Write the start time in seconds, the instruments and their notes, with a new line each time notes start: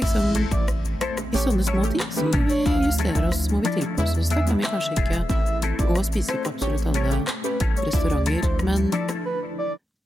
0.02 analog synth bass A1, synth stab A3 C4 E4, ambient pad A3, soft synth lead E5, kick, crash, impact, shaker
0.19 shaker
0.35 clean electric guitar A3 C4 E4 A4, closed hi-hat, high bongo, shaker
0.51 analog synth bass A1, synth stab A3 C4 E4, soft synth lead D5, kick, shaker
0.68 cross-stick, shaker
0.85 shaker
1.01 clean electric guitar A3 C4 E4 A4, soft synth lead C5, cross-stick, closed hi-hat, shaker
1.17 muted clean electric guitar stroke, cross-stick, high bongo, shaker
1.34 analog synth bass A1, synth stab A3 C#4 G4, soft synth lead C#5, shaker
1.50 shaker
1.67 clean electric guitar G3 C#4 E4 A4, soft synth lead C#5, closed hi-hat, shaker
1.83 synth stab A3 C#4 G4, high bongo, shaker
2.00 cross-stick, clap, shaker
2.16 synth stab A3 C#4 G4, soft synth lead B4, shaker
2.33 analog synth bass A1, clean electric guitar G3 C#4 E4 A4, kick, closed hi-hat, low bongo, shaker
2.49 soft synth lead C#5, shaker
2.65 analog synth bass D2, synth stab F3 D4 E4, soft synth lead F5, kick, shaker
2.83 shaker
2.98 clean electric guitar F3 A3 E4 A4, closed hi-hat, high bongo, shaker
3.15 analog synth bass D2, synth stab F3 D4 E4, soft synth lead E5, kick, shaker
3.32 cross-stick, shaker
3.48 shaker
3.64 clean electric guitar F3 A3 E4 A4, synth stab F3 D4 E4, soft synth lead D5, closed hi-hat, shaker
3.81 clean electric guitar F3 A3 E4 A4, high bongo, shaker
3.97 analog synth bass E2, synth stab G#3 B3 E4, soft synth lead E5, shaker
4.14 shaker
4.30 clean electric guitar G#3 B3 E4 G#4, soft synth lead E5, closed hi-hat, shaker
4.47 synth stab G#3 B3 E4, high bongo, shaker
4.64 soft synth lead E5, cross-stick, clap, shaker
4.80 shaker
4.96 analog synth bass E1, clean electric guitar G#3 B3 E4 G#4, kick, closed hi-hat, low bongo, shaker
5.13 shaker
5.29 analog synth bass A1, synth stab A3 C4 E4, ambient pad A3, soft synth lead E5, kick, shaker
5.46 shaker
5.62 clean electric guitar A3 C4 E4 A4, closed hi-hat, high bongo, shaker
5.79 analog synth bass A1, synth stab A3 C4 E4, soft synth lead D5, kick, shaker
5.95 cross-stick, shaker
6.12 shaker
6.28 clean electric guitar A3 C4 E4 A4, soft synth lead C5, cross-stick, closed hi-hat, shaker
6.45 muted clean electric guitar stroke, cross-stick, high bongo, shaker
6.61 analog synth bass A1, synth stab A3 C#4 G4, soft synth lead C#5, shaker
6.78 shaker
6.94 clean electric guitar G3 C#4 E4 A4, soft synth lead C#5, closed hi-hat, shaker
7.11 synth stab A3 C#4 G4, high bongo, shaker
7.27 cross-stick, clap, shaker
7.44 synth stab A3 C#4 G4, soft synth lead B4, shaker
7.60 analog synth bass A1, clean electric guitar G3 C#4 E4 A4, kick, closed hi-hat, low bongo, shaker
7.77 soft synth lead C#5, shaker
7.93 analog synth bass D2, synth stab F3 D4 E4, ambient pad E4, soft synth lead D5, kick, shaker
8.10 shaker
8.26 clean electric guitar F3 A3 E4 A4, closed hi-hat, high bongo, shaker
8.43 analog synth bass D2, synth stab F3 D4 E4, soft synth lead C5, kick, shaker
8.59 cross-stick, shaker
8.76 shaker
8.92 clean electric guitar F3 A3 E4 A4, synth stab F3 D4 E4, soft synth lead D5, closed hi-hat, shaker
9.08 clean electric guitar F3 A3 E4 A4, cross-stick, high bongo, shaker
9.25 soft synth lead B4
9.58 soft synth lead D5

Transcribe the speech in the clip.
liksom I sånne små ting så må Mm. vi justere oss, må vi tilpasse oss. Da kan vi kanskje ikke gå og spise på absolutt alle restauranter, men